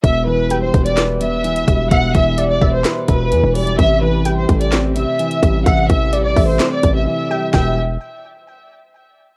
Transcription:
<<
  \new Staff \with { instrumentName = "Synth pluck" } { \time 4/4 \key e \minor \tempo 4 = 128 r4 g''2 r4 | e''4 d''8 e''4. r4 | r4 g''2 r4 | e''4 d''8 e''2 g''8 |
g''8 r2. r8 | }
  \new Staff \with { instrumentName = "Violin section" } { \time 4/4 \key e \minor e''8 b'8. c''8 d''16 r8 e''4. | fis''8 e''8. d''8 c''16 r8 b'4 d''8 | e''8 b'8. c''8 d''16 r8 e''4. | fis''8 e''8. d''8 c''8 d''8 e''16 e''4 |
e''8 r2. r8 | }
  \new Staff \with { instrumentName = "Grand piano" } { \clef bass \time 4/4 \key e \minor b,8 e8 g8 b8 b'8 b,8 e8 g8 | b,8 e8 g8 b8 b'8 b,8 e8 g8 | c8 e8 g8 a8 c'8 c8 e8 g8 | c8 e8 g8 a8 c'8 c8 e8 g8 |
<b, e g b>8 r2. r8 | }
  \new Staff \with { instrumentName = "808-style bass" } { \clef bass \time 4/4 \key e \minor e,,4. e,,2 e,,8 | e,,8 e,,4 e,,8 r8 e,,8 e,16 e,,8. | a,,4. a,,4~ a,,16 r8. a,,8 | a,,8 a,,4 a,,8 r8 a,,8 r4 |
e,,4 r2. | }
  \new DrumStaff \with { instrumentName = "Drums" } \drummode { \time 4/4 <hh bd>4 hh8 <hh bd>16 hh16 <hc hh sn>8 hh8 hh16 hh16 <hh bd>8 | <hh bd>8 <hh bd>8 hh8 bd8 <hc hh sn>8 <hh bd>8 hh8 <hh hho>16 hh16 | <hh bd>4 hh8 <hh bd>16 hh16 <hc hh sn>8 hh8 hh16 hh16 <hh bd>8 | <hh bd>8 <hh bd>8 hh8 <hho bd>8 <hc hh sn>8 <hh bd>8 r4 |
<bd sn>4 r4 r4 r4 | }
>>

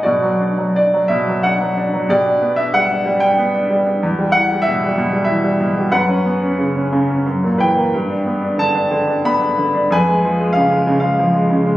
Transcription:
<<
  \new Staff \with { instrumentName = "Grand piano" } { \time 3/4 \key b \minor \tempo 4 = 92 << { d''4 d''8 e''8 fis''4 | d''8. e''16 fis''8. g''8. r8 | r8 fis''8 e''4 e''4 | fis''4 r4. g''8~ |
g''4 a''4 b''4 | gis''4 eis''8. eis''8. r8 | } \\ { fis'4. r4. | g'4. r4. | r2. | b'4. r4 b'8~ |
b'4 r2 | b'4. r4. | } >> }
  \new Staff \with { instrumentName = "Grand piano" } { \clef bass \time 3/4 \key b \minor b,16 fis16 d'16 fis16 d'16 fis16 b,16 fis16 d'16 fis16 d'16 fis16 | b,16 d'16 b16 d'16 g16 d'16 g16 d'16 b16 d'16 g16 d'16 | e,16 g16 e16 g16 b,16 g16 b,16 g16 e16 g16 b,16 g16 | fis,16 cis'16 b16 cis'16 cis16 cis'16 cis16 cis'16 fis,16 ais,16 e16 ais16 |
g,16 d'16 b16 d'16 d16 d'16 d16 d'16 b16 d'16 d16 d'16 | eis,16 gis16 eis16 gis16 cis16 gis16 cis16 gis16 eis16 gis16 cis16 gis16 | }
>>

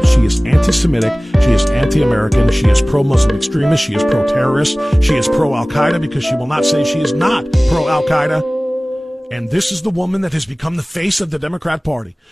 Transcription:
<<
  \new Staff \with { instrumentName = "Soft synth lead" } { \time 4/4 \key c \major \tempo 4 = 92 c''16 r8 d''16 r8 e''16 r16 d''8. r16 b'16 r16 d''16 r16 | c''16 r8 d''16 r8 e''16 r16 d''8. r8 d''16 r16 c''16 | c''16 r8 d''16 r8 e''16 r16 d''8. r16 b'16 r16 c''8~ | c''2. r4 | }
  \new Staff \with { instrumentName = "Marimba" } { \time 4/4 \key c \major <f bes d' f'>16 r8 <f bes d' f'>16 r4 <g b d' g'>16 r8 <g b d' g'>16 r8 <g b d' g'>16 r16 | <g c' e' g'>16 r8 <g c' e' g'>16 r4 <a d' f' a'>16 r8 <a d' f' a'>16 r8 <a d' f' a'>16 r16 | <bes d' f' bes'>16 r8 <bes d' f' bes'>16 r4 <b d' g' b'>16 r8 <b d' g' b'>16 r8 <c' e' g' c''>8~ | <c' e' g' c''>1 | }
  \new Staff \with { instrumentName = "808-style bass" } { \clef bass \time 4/4 \key c \major bes,,8. a,,8. r8 g,,8. a,,8. g,,8 | r1 | r1 | r1 | }
  \new DrumStaff \with { instrumentName = "Drums" } \drummode { \time 4/4 bd8 hh16 bd16 ss8 hh8 bd8 hh16 ss16 r8 hh16 ss16 | bd8. bd16 ss4 r16 ss8. r8 bd16 ss16 | r4 ss4 r8. ss16 ss8 <cymc bd>8 | r4 r4 r4 r4 | }
>>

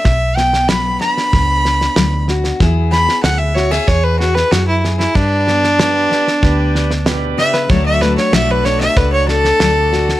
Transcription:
<<
  \new Staff \with { instrumentName = "Fiddle" } { \time 4/4 \key e \mixolydian \tempo 4 = 94 e''8 g''8 b''8 b''2 r8 | r8 b''8 fis''16 e''16 cis''16 e''16 cis''16 b'16 fis'16 b'16 fis'16 e'16 r16 e'16 | d'2. r8 e''16 b'16 | cis''16 e''16 b'16 cis''16 e''16 b'16 cis''16 e''16 b'16 cis''16 a'4. | }
  \new Staff \with { instrumentName = "Tonewheel organ" } { \time 4/4 \key e \mixolydian r1 | r1 | <g' b' d''>4 <g' b' d''>4 <g' b' d''>4 <g' b' d''>4 | <fis' a' d''>4 <fis' a' d''>4 <fis' a' d''>4 <fis' a' d''>4 | }
  \new Staff \with { instrumentName = "Steel-string acoustic guitar" } { \time 4/4 \key e \mixolydian << { r8 b4 d'2 fis'8 | <b e' gis'>8 e'4 fis'16 gis'4.~ gis'16 gis'8 | r8 b4 d'2~ d'8 | <fis a d' fis'>8 a4 d'2 fis'8 | } \\ { b,4 fis4 fis,4 fis4 | e4 b4 b,4 b4 | g,4 g4 d4 b,8 cis8 | d4 fis4 a,4 fis4 | } >> }
  \new Staff \with { instrumentName = "Fingered electric bass" } { \clef bass \time 4/4 \key e \mixolydian b,,2 cis,4 d,4 | e,4 d,4 e,4 fis,4 | g,2 d,2 | d,4 b,,4 cis,4 d,4 | }
  \new DrumStaff \with { instrumentName = "Drums" } \drummode { \time 4/4 <bd sn>8 sn16 sn16 <hhp sn>8 sn16 sn16 <bd sn>8 sn16 sn16 <hhp sn>8 sn16 sn16 | <bd sn>8 sn16 sn16 <hhp sn>8 sn16 sn16 <bd sn>8 sn16 sn16 <hhp sn>8 sn16 sn16 | <bd sn>8 sn16 sn16 <hhp sn>8 sn16 sn16 <bd sn>8 sn16 sn16 <hhp sn>8 sn16 sn16 | <bd sn>8 sn16 sn16 <hhp sn>8 sn16 sn16 <bd sn>8 sn16 sn16 <hhp sn>8 sn16 sn16 | }
>>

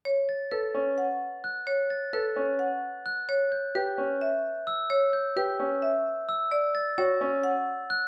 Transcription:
<<
  \new Staff \with { instrumentName = "Glockenspiel" } { \time 7/8 \key fis \phrygian \tempo 4 = 130 r8 a'''8 r2 fis'''8 | r8 a'''8 r2 fis'''8 | r8 g'''8 r2 e'''8 | r8 g'''8 r2 e'''8 |
r8 a'''8 r2 fis'''8 | }
  \new Staff \with { instrumentName = "Marimba" } { \time 7/8 \key fis \phrygian cis''8 r8 b'8 r8 fis''8 r4 | cis''8 r8 b'8 r8 fis''8 r4 | cis''8 r8 b'8 r8 e''8 r4 | cis''8 r8 b'8 r8 e''8 r4 |
d''8 r8 cis''8 r8 fis''8 r4 | }
  \new Staff \with { instrumentName = "Grand piano" } { \time 7/8 \key fis \phrygian r4 a'8 cis'8 r4. | r4 a'8 cis'8 r4. | r4 g'8 cis'8 r4. | r4 g'8 cis'8 r4. |
r4 fis'8 cis'8 r4. | }
>>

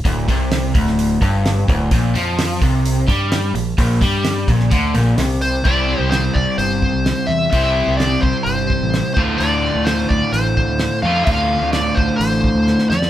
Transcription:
<<
  \new Staff \with { instrumentName = "Lead electric guitar" } { \time 4/4 \key c \mixolydian \tempo 4 = 128 r1 | r1 | r2. r8 c''8 | d''4 c''8 d''8 c''4. e''8 |
e''4 d''8 c''8 c''4. c''8 | d''4 c''8 d''8 c''4. f''8 | f''4 d''8 c''8 c''4. d''8 | }
  \new Staff \with { instrumentName = "Overdriven electric guitar" } { \clef bass \time 4/4 \key c \mixolydian d,8 c4 d,4 g,4 d,8 | bes,8 f4 c4 g4 bes,8 | bes,8 g4 bes,8 d8 bes,8 c4 | <c g c' e' g' c''>1 |
<c g c' e' g' c''>2.~ <c g c' e' g' c''>8 <d, a, d a f'>8~ | <d, a, d a f'>2.~ <d, a, d a f'>8 <d, a, d a f'>8~ | <d, a, d a f'>2.~ <d, a, d a f'>8 r8 | }
  \new Staff \with { instrumentName = "Fingered electric bass" } { \clef bass \time 4/4 \key c \mixolydian d,,8 c,4 d,,4 g,,4 d,,8 | bes,,8 f,4 c,4 g,4 bes,,8 | bes,,8 g,4 bes,,8 d,8 bes,,8 c,4 | c,8. c,8. c,16 r16 g,,8. c,8 r16 e,8 |
c,8. c,8. c,16 r16 g,,8. a,,8 r16 d,8 | d,8. d,8. d,16 r16 a,,8. d,8 r16 f,8 | d,8. d,8. d,16 r16 a,,8. d,8 r16 f,8 | }
  \new DrumStaff \with { instrumentName = "Drums" } \drummode { \time 4/4 <hho bd>8 <hho bd>8 <hho sn>8 <hho bd>16 sn16 hho8 <hho bd>8 <hho sn>8 <hho bd>8 | <hho bd>8 hho8 <hho sn>8 <hho bd>8 hho8 <hho bd>8 <hho sn>8 hho8 | <hho bd>8 <hho bd>8 <hho sn>8 <hho bd>16 sn16 <hho bd>8 hho8 <hho sn>8 hho8 | <hho bd>4 <hho sn>8 bd8 hho8 bd8 <hho sn>4 |
<hho bd>4 <hho sn>8 bd8 hho8 bd8 <hho sn>8 bd8 | hho4 <hho sn>8 bd8 hho8 bd8 <hho sn>4 | <hho bd>4 <hho sn>8 bd8 hho8 bd8 sn16 sn16 sn16 sn16 | }
>>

